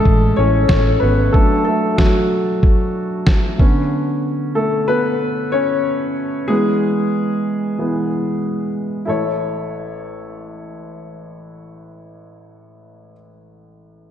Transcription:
Already playing: E3 G#3 A3 C#4 G#4 A4
0.05 A1, kick
0.36 A1 E3 A3 C#4 C#5
0.68 A1 C#4 C#5, kick, snare
1.00 G#1 B3 B4
1.32 F#3 A3 D4 A4, kick
1.65 A3 A4
1.96 F#3 F#4, kick, snare
2.63 kick
3.27 kick, snare
3.58 D3 B3 C#4, kick
4.55 A3 A4
4.88 B3 B4
5.52 C#4 C#5
6.48 E3 G#3 B3 G#4
7.79 E3 G#3 B3
9.05 A1 E4 A4 C#5

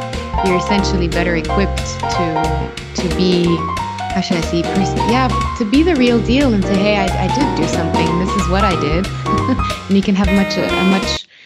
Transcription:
Already playing: A#2 C5 F5 G5 C6
0.01 ride
0.13 D#2, snare, ride
0.34 kick
0.38 A#4 F5 G5 A#5
0.46 C#2, hi-hat pedal, ride
0.50 C5 F5 G5 C6
0.66 A#4 F5 G5 A#5, ride
0.78 C2 F3 A#3 D#4 G4, ride
1.11 A#1 F3 A#3 D#4 A#4, hi-hat pedal, ride
1.44 C2, ride
1.49 C5 F5 G5 C6
1.77 F1, hi-hat pedal, ride
1.99 A#4 G5 A#5, ride
2.04 F5
2.11 A#1 C6, ride
2.15 C5 F5 G5
2.32 A#4 F5 G5 A#5, muted upright bass stroke
2.43 C2, hi-hat pedal, ride
2.65 muted upright bass stroke
2.77 C#2, ride
2.98 snare
3.10 D#2 F3 A#3 D#4 G4, hi-hat pedal, ride
3.32 muted upright bass stroke, snare, ride
3.44 F2 C6, ride
3.58 C#6
3.69 C6
3.76 G2 A#5, hi-hat pedal, ride
3.98 F#5, ride
4.10 F2 F5, ride
4.31 A#4, snare
4.42 D#2, hi-hat pedal, ride
4.46 D#5
4.64 F3 A#3 D#4 G4 F#5, snare, ride
4.75 C2, ride
4.80 G5
4.96 A#5, snare, ride
5.08 C2, hi-hat pedal, ride
5.13 C6
5.29 C#6, snare, ride
5.41 D#2, ride
5.45 C6
5.62 muted upright bass stroke
5.74 C#2, hi-hat pedal, ride
5.95 F3 A#3 D#4 G4, muted upright bass stroke, ride
6.07 C2, ride
6.29 kick
6.40 A#1, hi-hat pedal, ride
6.62 F3 A#3 D#4 G4 D5, ride
6.74 C#2 D#5, ride
6.98 F5
7.07 C2, hi-hat pedal, ride
7.11 G#5
7.29 A5, snare, ride
7.39 A#1 D#3 G3 C#4 F#4, ride
7.44 A#5
7.61 D#5, snare
7.72 F2 E3 A3 D4 F#4 F#5, hi-hat pedal, ride
7.93 F3 A#3 D#4 G4 A#5, snare, ride
8.05 C#2 C6, ride
8.27 C#6, snare
8.38 C2 D#6, hi-hat pedal, ride
8.59 E6, ride
8.71 A#1 F3 A#3 D#4 G4 D#6, ride
8.92 kick
9.04 C2, hi-hat pedal, ride
9.25 F3 A#3 D#4 G4 C#6, ride
9.37 G2 C6, ride
9.58 D#6, kick
9.69 F#2, hi-hat pedal, ride
9.91 ride
10.02 F2, ride
10.24 D#4, kick, ride
10.35 E2, hi-hat pedal
10.57 F#3 C4 C#4 F4 A#4
10.69 D#2 F4, ride
10.90 snare
11.02 C#2 D#4, snare, hi-hat pedal, ride

